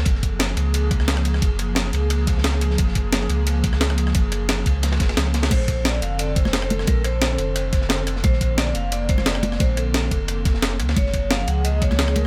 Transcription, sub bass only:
0.06 0.56 F#1 loud
0.57 1.41 C#2 loud
1.42 1.92 F#1 loud
1.93 2.77 C#2 loud
2.78 3.28 F#1 loud
3.30 4.14 C#2 loud
4.15 4.65 F#1 loud
4.66 4.99 C#2 loud
5.00 5.16 F#1 loud
5.17 5.50 C#2 medium
5.51 6.01 A#1 medium
6.02 6.86 F1 loud
6.87 7.37 A#1 medium
7.39 8.23 F1 loud
8.24 8.74 A#1 loud
8.75 9.59 F1 loud
9.60 10.10 A#1 medium
10.11 10.81 F1 loud
10.79 10.95 D2 medium
10.96 11.46 F#1 loud
11.48 12.27 C#2 loud

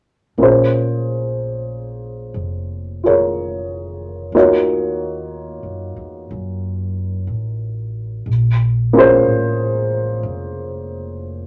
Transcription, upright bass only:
0.38 2.32 A#1 medium
2.34 4.29 F1 medium
4.32 5.61 D#2 medium
5.63 5.95 F#2 soft
5.96 6.28 E2 soft
6.31 7.25 F#2 medium
7.27 8.23 A1 medium
8.26 9.21 A#1 medium
9.24 10.20 A1 medium
10.23 11.47 F1 medium

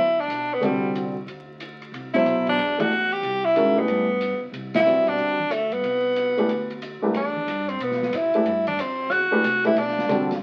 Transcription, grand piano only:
0.61 1.11 D3 medium
0.61 1.12 G3 medium
0.61 1.12 C4 medium
0.61 1.12 F#4 medium
0.61 1.12 A4 medium
2.14 2.56 B2 soft
2.14 2.56 F#3 medium
2.14 2.56 E4 soft
2.14 2.56 A4 soft
2.14 2.57 C5 medium
2.78 2.89 E3 medium
2.78 2.89 A3 medium
2.78 2.89 D4 medium
2.78 2.90 G4 medium
2.78 2.90 D5 medium
3.55 3.74 D#3 soft
3.55 3.75 G#3 soft
3.55 3.75 C#4 medium
3.55 3.75 F#4 medium
3.55 3.75 A#4 medium
3.75 4.04 E3 medium
3.75 4.05 A3 soft
3.75 4.05 D4 medium
3.75 4.05 G4 soft
3.75 4.05 B4 medium
4.85 5.35 G3 soft
4.85 5.35 C4 soft
4.85 5.36 F#4 medium
4.85 5.36 B4 soft
4.85 5.36 D5 medium
6.37 6.48 E3 medium
6.37 6.48 A3 medium
6.37 6.49 D4 medium
6.37 6.49 G4 medium
6.37 6.49 B4 medium
7.02 7.13 C2 medium
7.02 7.13 E3 medium
7.02 7.14 A3 medium
7.02 7.14 D4 medium
7.02 7.14 G4 medium
7.02 7.14 B4 medium
8.34 8.45 E3 medium
8.34 8.45 A3 medium
8.34 8.45 D4 medium
8.34 8.45 G4 medium
8.34 8.46 B4 medium
9.31 9.42 E3 medium
9.31 9.43 A3 medium
9.31 9.43 D4 medium
9.31 9.43 G4 medium
9.31 9.43 B4 medium
9.64 9.75 E3 medium
9.64 9.76 A3 medium
9.64 9.76 D4 medium
9.64 9.76 G4 medium
9.64 9.76 B4 medium
10.09 10.28 D3 medium
10.09 10.28 G3 medium
10.09 10.29 C4 medium
10.09 10.29 F#4 medium
10.09 10.29 A4 medium

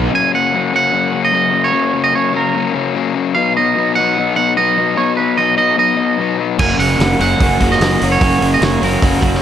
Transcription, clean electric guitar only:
0.15 0.32 G#5 loud
0.35 0.75 F#5 loud
0.76 1.24 F#5 loud
1.25 1.65 D#5 loud
1.64 2.06 C#5 loud
2.04 2.13 D#5 loud
2.15 2.34 C#5 medium
2.36 2.73 A#4 medium
3.35 3.56 F5 loud
3.57 3.95 D#5 medium
3.95 4.34 F#5 loud
4.36 4.57 F#5 loud
4.57 4.99 D#5 loud
4.97 5.16 C#5 loud
5.17 5.36 B4 medium
5.37 5.57 D#5 loud
5.58 5.77 D#5 loud
5.79 6.35 D#5 loud
6.60 6.79 G#5 loud
6.79 7.17 F#5 loud
7.21 7.71 F#5 loud
7.72 8.09 D#5 loud
8.12 8.53 C#5 medium
8.54 8.64 D#5 medium
8.64 8.83 C#5 loud
8.84 9.20 A#4 medium

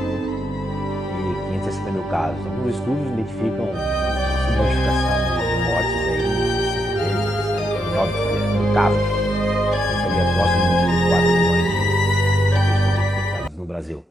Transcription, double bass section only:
0.00 0.15 F#1 medium
0.25 1.02 G1 medium
1.14 1.91 G1 medium
2.02 2.78 G1 medium
2.89 3.65 G1 medium
3.75 5.37 C2 medium
5.42 6.97 A#1 medium
6.99 10.06 G#1 medium
10.11 11.64 F1 medium
11.68 13.42 G1 medium
13.42 13.48 C2 medium

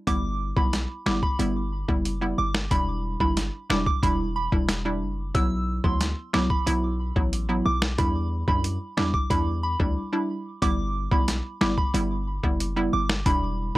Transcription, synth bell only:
0.07 0.37 D6 loud
0.57 0.71 B5 medium
1.06 1.21 D6 medium
1.23 1.37 B5 medium
2.38 2.53 D6 medium
2.71 3.00 B5 medium
3.21 3.35 B5 medium
3.70 3.85 D6 medium
3.86 4.01 D6 medium
4.03 4.18 B5 medium
4.36 4.51 B5 medium
5.35 5.64 E6 loud
5.84 5.99 C6 medium
6.34 6.48 D6 medium
6.50 6.65 B5 medium
7.65 7.80 D6 medium
7.99 8.28 B5 medium
8.48 8.63 B5 medium
8.97 9.12 D6 medium
9.14 9.29 D6 medium
9.30 9.45 B5 medium
9.63 9.78 B5 medium
10.62 10.92 D6 loud
11.12 11.26 B5 medium
11.61 11.76 D6 medium
11.78 11.92 B5 medium
12.93 13.08 D6 medium
13.26 13.55 B5 medium

